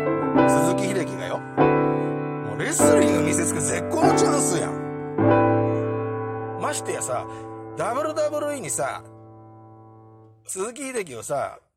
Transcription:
Already playing: D3 C4 E4 F#4 A4 E5
0.06 E4 C5
0.22 C4 A4
0.35 C3 D4 E4 G4 B4
1.57 D3 C4 E4 F#4 A4 B4
2.79 G2 B3 D4 E4 A4
4.01 D3 C4 E4 F#4 G4
4.11 A4
5.18 A2 C4
5.23 D4 E4
5.28 G4 B4

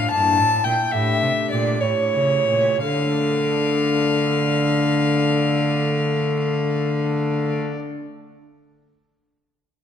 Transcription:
Already playing: A2 F4 F5
0.10 A#3 D4 E4 A5
0.14 G2
0.40 A2
0.64 A#2 G5
0.89 A3 D4 G4 E5
0.94 A2 E5
1.21 C3
1.51 A#2 D5
1.78 A3 E4 G4 C#5
1.82 A2
2.14 C#3
2.48 A#2
2.82 D3 A4 F5
2.89 A3
2.96 D4
3.03 A4
3.10 D5

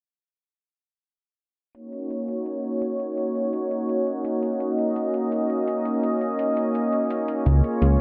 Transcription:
1.74 A#3 C#4 D#4 F#4 C#5, closed hi-hat
1.93 closed hi-hat
2.10 closed hi-hat
2.28 closed hi-hat
2.46 closed hi-hat
2.64 closed hi-hat
2.82 closed hi-hat
3.00 closed hi-hat
3.17 closed hi-hat
3.35 closed hi-hat
3.53 closed hi-hat
3.71 closed hi-hat
3.89 closed hi-hat
4.07 closed hi-hat
4.25 closed hi-hat
4.43 closed hi-hat
4.60 D#5, closed hi-hat
4.78 closed hi-hat
4.96 closed hi-hat
5.14 closed hi-hat
5.32 closed hi-hat
5.50 closed hi-hat
5.68 closed hi-hat
5.85 closed hi-hat
6.03 closed hi-hat
6.21 closed hi-hat
6.39 closed hi-hat
6.57 closed hi-hat
6.75 closed hi-hat
6.93 closed hi-hat
7.10 closed hi-hat
7.28 closed hi-hat
7.46 C#2 F4 G#4 C#5, closed hi-hat
7.64 closed hi-hat
7.82 C#2, closed hi-hat

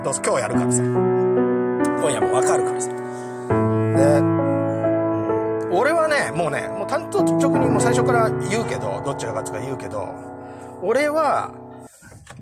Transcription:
Already playing: G2 G3 B3 E4
0.54 B2
0.95 F#3
1.37 B3
1.80 D4
2.22 F#4
3.50 A2
3.94 E3
4.39 C#4
4.84 E4
5.29 A4
7.18 E3
7.54 B1
7.59 F#2
7.64 D3
7.69 B3
7.74 F#4
7.79 B4

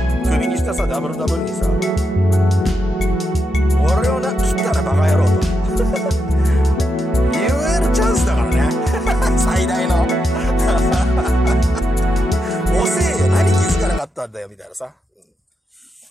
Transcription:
Already playing: B1 E3 A3 B3 F#4 A4 C#5 E5 G#5
0.09 cabasa
0.20 B1 B3 F#4 A4, cabasa
0.26 C#5 F#5
0.43 cabasa, claves
0.58 kick, cabasa
0.77 F#1, cabasa, claves
0.94 cabasa
1.13 cabasa
1.26 E3 F#3 A3 F#4 G#4 A4 E5, kick, open hi-hat, cabasa
1.47 open hi-hat
1.61 F#1, cabasa
1.79 F#3 F#4 G#4 A4 E5, open hi-hat, cabasa, claves
1.96 kick, open hi-hat, cabasa
2.16 F#2
2.29 F#3 F#4 G#4 A4, cabasa
2.33 F#5
2.51 open hi-hat, cabasa
2.65 F#1, kick, snare, open hi-hat, cabasa
3.00 F#1, cabasa, claves
3.20 open hi-hat, cabasa
3.34 kick, open hi-hat, cabasa
3.54 C#2, cabasa, claves
3.70 cabasa
3.88 open hi-hat, cabasa
4.02 F#3 F#4 G#4 A4 E5, kick, open hi-hat, cabasa
4.23 open hi-hat
4.38 F#1, cabasa
4.56 F#3 F#4 G#4 A4 E5, open hi-hat, cabasa, claves
4.73 kick, open hi-hat, cabasa
4.92 F#2
5.04 F#3 F#4
5.08 G#4 A4 E5, cabasa
5.27 open hi-hat, cabasa
5.41 F#1, kick, snare, open hi-hat, cabasa
5.75 F#1, cabasa
5.96 open hi-hat, cabasa, claves
6.11 kick, open hi-hat, cabasa
6.29 C#2, cabasa
6.45 cabasa
6.65 open hi-hat, cabasa
6.78 B3 F#4 A4 C#5 E5, kick, open hi-hat, cabasa
6.99 open hi-hat
7.13 B1, cabasa
7.31 B3 F#4 A4 C#5, open hi-hat, cabasa, claves
7.35 E5
7.48 kick, open hi-hat, cabasa
7.68 F#1
7.81 B3 F#4 A4 C#5 F#5, cabasa
8.02 open hi-hat, cabasa
8.17 B1, kick, snare, open hi-hat, cabasa
8.51 B1, cabasa, claves
8.71 open hi-hat, cabasa
8.86 kick, open hi-hat, cabasa
9.05 F#1, cabasa, claves
9.22 cabasa
9.40 open hi-hat, cabasa
9.54 B3 F#4 A4 C#5, kick, open hi-hat, cabasa
9.58 E5
9.75 open hi-hat
9.89 B1, cabasa
10.07 B3 F#4 A4 C#5, open hi-hat, cabasa, claves
10.12 E5
10.24 kick, open hi-hat, cabasa
10.43 F#1
10.55 B3 F#4, cabasa
10.59 A4 C#5 E5
10.78 open hi-hat, cabasa
10.93 B1, kick, snare, open hi-hat, cabasa
11.27 B1, cabasa
11.47 open hi-hat, cabasa, claves
11.62 kick, open hi-hat, cabasa
11.81 F#1, cabasa
11.97 cabasa
12.16 open hi-hat, cabasa
12.29 F#3 E4 F#4 G#4 A4 E5, kick, open hi-hat, cabasa
12.51 open hi-hat
12.65 F#1, cabasa
12.83 F#3 F#4 G#4 A4 E5, open hi-hat, cabasa, claves
13.00 kick, open hi-hat, cabasa
13.19 F#2
13.33 F#3 F#4 G#4 A4 F#5, cabasa
13.54 open hi-hat, cabasa
13.69 F#1, kick, snare, open hi-hat, cabasa

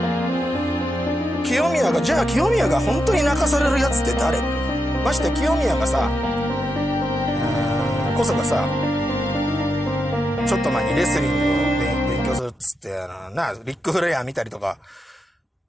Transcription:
Already playing: F2 C4 F4 G#4
0.03 A#3 D5
0.29 C4
0.42 C4
0.55 D4
0.81 C4
1.06 D4
1.20 D#4
1.33 D4
1.59 C4
1.84 A#3
2.10 C2 A#3 C4 G4 A#4 D#5
2.36 C4
2.49 C4
2.62 D4
2.88 C4
3.14 D4
3.26 D#4
3.39 D4
3.65 C4
3.91 A#3
4.17 A#3
4.43 C4
4.56 C4
4.69 D4
4.94 C4
5.20 D4
5.33 D#4
5.46 D4
5.72 C4
5.98 A#3
6.23 G1 A#3 D4 G5
6.50 C4
6.63 C4
6.76 D4
7.01 C4
7.28 D4
7.41 D#4
7.54 D4
7.79 C4
8.05 A#3
8.30 A#3 F5
8.57 C4
8.70 C4
8.83 D4
9.09 C4
9.35 D4
9.48 D#4
9.60 D4
9.86 C4
10.12 A#3
10.37 C2 D#3 A#3 C5 G5
10.64 C4
10.77 C4
10.90 D4
11.15 C4 D4
11.41 D4
11.54 D#4
11.67 D4
11.93 C4
12.18 A#3

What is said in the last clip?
清宮が、じゃあ清宮が本当に泣かされるやつって誰？まして清宮がさ、うーん、こそがさ、ちょっと前にレスリングを勉強するっつって、あの、な、リックフレア見たりとか、